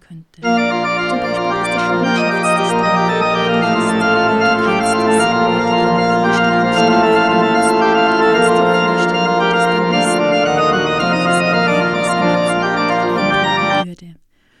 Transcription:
pipe organ
0.44 A#1 A#2 F5
0.58 D5
0.71 F4
0.84 D5
0.98 F4
1.11 F3
1.24 D5
1.37 F4
1.51 G4
1.64 D5
1.77 F4
1.91 F3
2.04 A#1 A#2 G5
2.17 D#5
2.30 G4
2.43 D#5
2.57 G4
2.69 A#3
2.83 D#5
2.96 G4
3.09 A4
3.21 D#5
3.35 G4
3.48 A#3
3.62 A1 A2 F5
3.75 F4
3.89 A3
4.01 F5
4.14 F4
4.28 A3
4.41 F5
4.54 F4
4.67 G4
4.81 F5
4.94 F4
5.07 A3
5.19 A#1 A#2 F5
5.33 F4
5.47 F3
5.59 F5
5.72 F4
5.85 F3
5.98 F5
6.11 F4
6.24 G4
6.37 F5
6.50 F4
6.64 F3
6.76 A1 A2 F5
6.89 F4
7.03 A3
7.15 F5
7.29 F4
7.42 A3
7.55 F5
7.68 F4
7.81 G4
7.95 F5
8.08 F4
8.21 A3
8.34 A#1 A#2 F5
8.47 F4
8.61 F3
8.74 F5
8.87 F4
9.00 F3
9.14 F5
9.27 F4
9.40 G4
9.53 F5
9.66 F4
9.79 F3
9.92 D1 D2 F5
10.05 F4
10.19 D3
10.32 F5
10.45 D#1 D#2 F#5
10.58 D#4 D#5
10.73 F#4
10.86 D#5
10.99 F1 F2 F5
11.12 D#4 D#5
11.26 F4
11.40 D#5
11.53 A#1 A#2 F5
11.67 D4 D5
11.80 F4
11.94 D5
12.08 F4
12.21 F3 D4
12.35 D5
12.49 F4
12.62 G4
12.76 D4 D5
12.90 F4
13.04 F3
13.17 G1 G2 D5
13.30 G4
13.44 A#5
13.57 D5
13.70 D4 G5

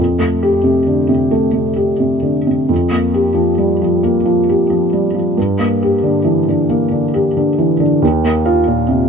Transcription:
felt piano
Already playing: F2
0.19 A3
0.43 G4
0.64 C3
0.87 D3
1.09 C3
1.31 A3
1.53 C3
1.76 G4
2.00 C3
2.22 D3
2.47 C3
2.69 F2
2.91 A#3
3.14 G4
3.34 F3
3.58 G3
3.82 F3
4.03 A#3
4.26 F3
4.49 G4
4.70 F3
4.93 G3
5.14 F3
5.37 G2
5.59 A#3
5.83 G4
6.03 D3
6.24 E3
6.49 D3
6.70 A#3
6.92 D3
7.14 G4
7.37 D3
7.58 E3
7.80 D3
8.02 D#2
8.24 A#3
8.46 F4
8.67 A#2
8.89 C3

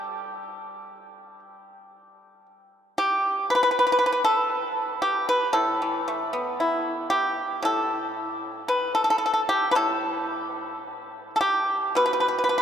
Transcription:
pipa
Already playing: G3 G4
2.98 G4
3.50 B4
3.55 B4
3.63 B4
3.71 B4
3.79 B4
3.87 B4
3.92 B4
3.99 B4
4.06 B4
4.12 B4
4.25 A4
5.02 G4
5.29 B4
5.53 A2 A4
5.82 E3
6.08 A3
6.33 B3
6.60 E4
7.10 G4
7.62 A2 A4
8.68 B4
8.95 A4
9.04 A4
9.10 A4
9.18 A4
9.26 A4
9.34 A4
9.49 G4
9.71 A2 B4
9.76 A4
11.36 A4
11.41 G4
11.95 B2 B4
12.06 B4
12.13 B4
12.20 B4
12.28 B4
12.39 B4
12.44 B4
12.49 B4
12.58 B4

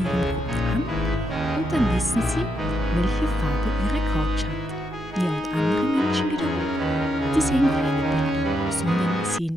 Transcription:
pipe organ
0.04 C#2 C#3 C#4 G#4
0.47 A#1 A#2 D#4 C#5
0.87 G#1 G#2 E4 B4
1.29 D#2 D#3 C#4 A#4
1.72 B1 B2 D#4 G#4
2.15 A#1 A#2 E4 G4
2.57 G#1 G#2 D#4 B4
2.79 C#4
3.01 B3
3.22 A#3
3.42 B3
3.63 C#4
3.85 D#4
4.48 E4
4.70 F#4
4.92 G#4
5.12 D#4 G#4
5.55 G#2 G#3 A#4
5.96 F#2 F#3 B4
6.37 E2 E3 C#4 G#4
6.58 A#4
6.78 D#2 D#3 B4
7.00 A#4
7.20 C#2 C#3 G#4
7.41 F#4
7.61 D#2 D#3 G4
7.82 G#4
8.02 D#2 D#3 A#4
8.23 C#5
8.43 G2 G3 B4
8.64 A#4
8.85 G#2 G#3 B3 G#4
9.07 F#4
9.27 G#4

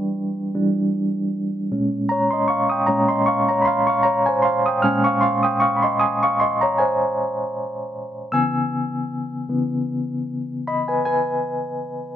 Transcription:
reed electric piano
Already playing: E3 G3 D4 B4 D5 E5 G5 B5 C#6
0.55 E3 G3 D4
1.72 A#2 G#3 C#4
2.09 C#5 A#5
2.31 D#5 C6
2.48 F5 C#6
2.70 G5 D#6
2.87 A#2 G#3 C#4 C#5 A#5
3.08 D#5 C6
3.26 F5 C#6
3.49 C#5 A#5
3.62 B5 C6
3.68 F5
3.87 F5 C#6
4.03 C#5 A#5
4.26 C5 G#5
4.42 F5 C6
4.66 G5 D#6
4.82 A#2 G#3 C#4 G#5 F6
5.04 F5 C#6
5.21 F5 C6
5.43 G5 D#6
5.60 F5 C#6
5.77 B5
5.82 D#5 C6
5.99 G#5 D#6
6.23 F5 C#6
6.40 D#5 C6
6.61 C#5 A#5
6.78 C5 G#5
8.32 C#3 E3 B3 G#5 E6
9.49 C#3 E3 B3
10.67 D#5 B5
10.88 B4 G#5
11.05 B4 G#5

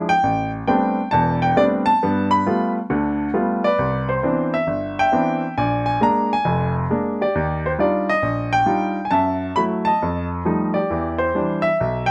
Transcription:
grand piano
Already playing: F3 G#3 D4 E4
0.09 G5
0.23 A1
0.68 G3 A3 B3 C4 D4 G5
1.11 E1 E2 A5
1.42 G5
1.56 G3 A3 B3 C4 D4 D5
1.86 A5
2.03 G2 B3
2.31 B5
2.46 G3 A3 B3 F4
2.90 D2 D3
3.34 G3 A3 B3 F4
3.64 B4 D5
3.79 C2
4.09 C5
4.23 E3 B3 C4 D4
4.54 E5
4.67 G1
4.99 E5 G5
5.12 E3 B3 C4 D4
5.57 A#1 D5 G#5
5.86 G#5
6.01 G#3 A#3 D4 A#5
6.33 G#5
6.45 F1 F2
6.90 G#3 A#3 D4
7.21 G4 D5
7.35 D#2
7.66 C5
7.79 G3 D4 D#4 F4 D5
8.09 D#5
8.22 A#1
8.53 G5
8.66 G3 D4 D#4 F4
9.05 G#5
9.11 F#2 E5 A5
9.56 F#3 A3 E4 B5
9.85 D#5 A5
10.02 F2
10.45 F3 G3 A3 D#4
10.74 G4 D5
10.90 E2 E3
11.18 C5
11.35 E3 G3 D4
11.62 E5
11.80 B1
12.06 G5

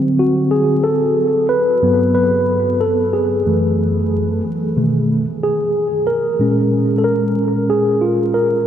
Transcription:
tine electric piano
Already playing: D3 F#3 C4
0.19 F#4
0.51 G#4
0.84 A4
1.49 B4
1.82 G2 F#3 B3
2.14 B4
2.81 A4
3.13 G#4
3.46 F#2 E3 A3
4.76 B2 D#3 A3
5.43 G#4
6.07 A#4
6.39 A#2 G#3 C#4
6.98 A4
7.04 A#4
7.70 G#4
8.01 F4
8.34 A#4

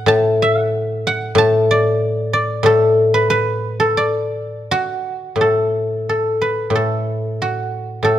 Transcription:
guzheng
Already playing: A4 B4 F#5
0.06 A2 A5
0.42 E5
0.60 F#5
1.07 F#5
1.35 A2 A5
1.71 D5
2.33 D5
2.63 A2 A4
3.14 B4
3.30 B4
3.80 A4
3.97 D5
4.71 F#4
5.36 A2
5.41 A4
6.09 A4
6.41 B4
6.70 A2
6.75 A4
7.42 F#4
8.03 A2 A4

